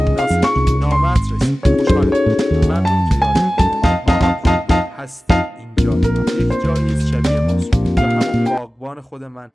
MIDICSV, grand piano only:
0, 0, Header, 1, 2, 480
1, 0, Start_track
1, 0, Tempo, 487013
1, 1865, Time_signature, 4, 2, 24, 8
1, 8453, End_track
2, 0, Start_track
2, 0, Title_t, "Grand piano"
2, 0, Program_c, 0, 0
2, 0, Note_on_c, 0, 75, 71
2, 170, Note_off_c, 0, 75, 0
2, 184, Note_on_c, 0, 77, 86
2, 431, Note_off_c, 0, 77, 0
2, 432, Note_on_c, 0, 85, 95
2, 904, Note_on_c, 0, 84, 89
2, 923, Note_off_c, 0, 85, 0
2, 1351, Note_off_c, 0, 84, 0
2, 1608, Note_on_c, 0, 73, 73
2, 1844, Note_on_c, 0, 72, 83
2, 1864, Note_off_c, 0, 73, 0
2, 1901, Note_off_c, 0, 72, 0
2, 2091, Note_on_c, 0, 73, 96
2, 2779, Note_off_c, 0, 73, 0
2, 2809, Note_on_c, 0, 81, 93
2, 3170, Note_on_c, 0, 80, 112
2, 3196, Note_off_c, 0, 81, 0
2, 3529, Note_on_c, 0, 81, 104
2, 3545, Note_off_c, 0, 80, 0
2, 3760, Note_off_c, 0, 81, 0
2, 3783, Note_on_c, 0, 75, 87
2, 3784, Note_on_c, 0, 77, 88
2, 3784, Note_on_c, 0, 81, 95
2, 3866, Note_off_c, 0, 75, 0
2, 3866, Note_off_c, 0, 77, 0
2, 3866, Note_off_c, 0, 81, 0
2, 4021, Note_on_c, 0, 77, 95
2, 4028, Note_on_c, 0, 75, 104
2, 4030, Note_on_c, 0, 81, 98
2, 4105, Note_off_c, 0, 77, 0
2, 4109, Note_off_c, 0, 75, 0
2, 4110, Note_off_c, 0, 81, 0
2, 4159, Note_on_c, 0, 75, 86
2, 4164, Note_on_c, 0, 77, 90
2, 4165, Note_on_c, 0, 81, 89
2, 4228, Note_off_c, 0, 75, 0
2, 4232, Note_off_c, 0, 77, 0
2, 4232, Note_off_c, 0, 81, 0
2, 4401, Note_on_c, 0, 81, 95
2, 4403, Note_on_c, 0, 77, 96
2, 4407, Note_on_c, 0, 75, 92
2, 4470, Note_off_c, 0, 81, 0
2, 4471, Note_off_c, 0, 77, 0
2, 4473, Note_off_c, 0, 75, 0
2, 4635, Note_on_c, 0, 77, 90
2, 4636, Note_on_c, 0, 75, 93
2, 4636, Note_on_c, 0, 81, 94
2, 4706, Note_off_c, 0, 77, 0
2, 4707, Note_off_c, 0, 75, 0
2, 4707, Note_off_c, 0, 81, 0
2, 5224, Note_on_c, 0, 81, 89
2, 5226, Note_on_c, 0, 77, 101
2, 5228, Note_on_c, 0, 75, 87
2, 5306, Note_off_c, 0, 81, 0
2, 5307, Note_off_c, 0, 77, 0
2, 5308, Note_off_c, 0, 75, 0
2, 5956, Note_on_c, 0, 70, 70
2, 6396, Note_off_c, 0, 70, 0
2, 6410, Note_on_c, 0, 72, 69
2, 7097, Note_off_c, 0, 72, 0
2, 7160, Note_on_c, 0, 74, 73
2, 7384, Note_off_c, 0, 74, 0
2, 7859, Note_on_c, 0, 77, 86
2, 8306, Note_off_c, 0, 77, 0
2, 8339, Note_on_c, 0, 79, 74
2, 8453, Note_off_c, 0, 79, 0
2, 8453, End_track
0, 0, End_of_file